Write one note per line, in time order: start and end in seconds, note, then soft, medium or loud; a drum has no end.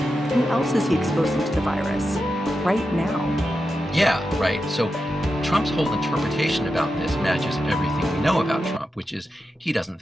0.00 0.16 C3 medium
0.00 0.28 D3 medium
0.00 1.55 D3 medium
0.00 0.31 A3 medium
0.00 0.29 A3 medium
0.00 0.91 C4 medium
0.00 0.30 C4 medium
0.00 0.31 F#4 medium
0.00 0.60 F#4 medium
0.00 0.31 D5 medium
0.29 0.90 C3 medium
0.29 0.92 D3 medium
0.29 0.63 A3 medium
0.29 1.51 A3 medium
0.29 0.61 C4 medium
0.29 0.60 F#4 medium
0.29 1.51 B4 medium
0.29 0.62 C5 medium
0.29 ride medium
0.61 0.92 A3 medium
0.61 0.93 C4 medium
0.61 0.94 F#4 medium
0.61 1.24 F#4 medium
0.61 1.23 A4 medium
0.61 snare medium
0.78 snare medium
0.91 1.07 F#2 medium
0.91 1.50 A2 medium
0.91 1.53 D3 medium
0.91 1.25 A3 medium
0.91 1.51 C4 medium
0.91 1.24 C4 medium
0.91 1.23 F#4 medium
1.08 1.22 D3 loud
1.08 snare medium
1.22 1.38 D2 medium
1.22 1.54 C4 medium
1.22 1.53 F#4 medium
1.22 1.52 F#4 medium
1.22 1.55 C5 medium
1.22 snare medium
1.27 1.54 A3 medium
1.39 snare medium
1.52 2.01 G1 medium
1.52 3.40 G2 medium
1.52 2.50 G3 medium
1.52 2.16 B3 medium
1.52 1.88 D4 medium
1.52 1.70 G4 medium
1.52 kick loud
1.52 closed hi-hat medium
1.57 1.86 G4 medium
1.57 1.85 B4 medium
1.70 2.76 A4 medium
1.84 2.18 G4 medium
1.84 2.19 B4 medium
1.84 closed hi-hat medium
1.88 2.17 D4 medium
2.01 2.30 D2 medium
2.14 4.67 G3 medium
2.14 4.67 B3 medium
2.14 2.50 B3 medium
2.14 2.48 D4 medium
2.14 2.47 B4 medium
2.14 closed hi-hat medium
2.18 2.48 G4 medium
2.18 2.47 B4 medium
2.46 2.62 G1 medium
2.46 3.11 D4 medium
2.46 3.09 G4 medium
2.46 3.09 A4 medium
2.46 3.08 B4 medium
2.46 snare medium
2.46 closed hi-hat medium
2.50 3.39 G3 medium
2.50 3.39 B3 medium
2.77 3.07 D2 loud
2.77 3.39 D3 medium
2.77 3.38 A4 medium
2.77 closed hi-hat medium
3.07 3.40 G4 medium
3.07 3.42 B4 medium
3.07 3.40 D5 medium
3.07 closed hi-hat medium
3.12 3.40 D4 medium
3.25 3.39 D2 medium
3.38 3.83 E2 loud
3.38 4.34 G3 medium
3.38 4.00 B3 medium
3.38 3.73 D4 medium
3.38 3.55 G4 medium
3.38 3.72 G4 medium
3.38 kick loud
3.38 closed hi-hat medium
3.42 3.70 B4 loud
3.55 4.62 A4 medium
3.69 4.02 G4 medium
3.69 4.04 B4 medium
3.69 closed hi-hat medium
3.74 4.01 D4 medium
3.86 4.32 G1 medium
4.00 4.33 B3 medium
4.00 4.33 D4 medium
4.00 4.32 G4 medium
4.00 4.33 B4 medium
4.00 closed hi-hat medium
4.04 4.31 B4 medium
4.31 4.61 F#1 medium
4.31 5.23 G3 medium
4.31 5.24 B3 medium
4.31 4.95 D4 medium
4.31 4.94 G4 medium
4.31 4.94 A4 medium
4.31 4.93 B4 medium
4.31 kick medium
4.31 snare loud
4.31 closed hi-hat medium
4.63 5.22 D3 medium
4.63 6.48 A4 medium
4.63 closed hi-hat medium
4.93 5.25 D4 medium
4.93 5.25 G4 medium
4.93 5.26 B4 medium
4.93 5.25 D5 medium
4.93 closed hi-hat medium
5.09 5.24 G1 medium
5.23 5.70 D2 medium
5.23 5.90 D3 medium
5.23 7.08 D3 medium
5.23 5.86 F#3 medium
5.23 5.57 A3 medium
5.23 5.56 D4 medium
5.23 5.54 F#4 medium
5.23 5.54 C5 medium
5.23 kick loud
5.23 closed hi-hat medium
5.54 5.83 A3 medium
5.54 5.85 D4 medium
5.54 6.16 E4 medium
5.54 5.86 F#4 medium
5.54 5.87 C5 medium
5.54 closed hi-hat medium
5.70 6.00 A1 medium
5.84 6.17 A3 medium
5.84 6.17 D4 medium
5.84 6.15 F#4 medium
5.84 6.14 C5 medium
5.84 6.17 B5 medium
5.84 closed hi-hat medium
6.15 6.31 D2 medium
6.15 7.07 D3 medium
6.15 7.08 F#3 medium
6.15 6.80 A3 medium
6.15 6.79 D4 medium
6.15 7.05 E4 medium
6.15 6.78 F#4 medium
6.15 6.79 A4 medium
6.15 6.77 C5 medium
6.15 snare loud
6.15 closed hi-hat medium
6.47 6.78 A1 medium
6.47 7.06 A2 medium
6.47 7.06 C5 medium
6.47 closed hi-hat medium
6.77 7.09 A3 medium
6.77 7.09 D4 medium
6.77 7.09 F#4 medium
6.77 7.10 C5 medium
6.77 7.10 D5 medium
6.77 closed hi-hat medium
6.94 7.08 A1 medium
7.08 7.53 C3 loud
7.08 7.70 D3 medium
7.08 8.00 D3 medium
7.08 7.71 F#3 medium
7.08 7.42 A3 loud
7.08 7.41 D4 loud
7.08 7.40 F#4 loud
7.08 7.39 C5 medium
7.08 kick loud
7.08 closed hi-hat medium
7.39 7.69 A3 medium
7.39 7.70 D4 medium
7.39 8.77 E4 medium
7.39 7.71 F#4 medium
7.39 7.72 C5 medium
7.39 closed hi-hat medium
7.56 8.03 D2 medium
7.69 8.02 A3 medium
7.69 8.01 D4 medium
7.69 7.99 F#4 medium
7.69 7.99 C5 medium
7.69 8.02 B5 medium
7.69 closed hi-hat medium
8.00 8.32 C2 medium
8.00 8.32 D3 medium
8.00 8.77 D3 medium
8.00 8.77 F#3 medium
8.00 8.65 A3 medium
8.00 8.65 D4 medium
8.00 8.63 F#4 medium
8.00 8.64 A4 medium
8.00 8.62 C5 medium
8.00 kick medium
8.00 snare loud
8.00 closed hi-hat medium
8.32 8.62 E3 medium
8.32 closed hi-hat medium
8.62 8.77 F#3 medium
8.62 8.77 A3 medium
8.62 8.77 D4 medium
8.62 8.77 F#4 medium
8.62 8.77 C5 medium
8.62 8.77 D5 medium
8.62 closed hi-hat medium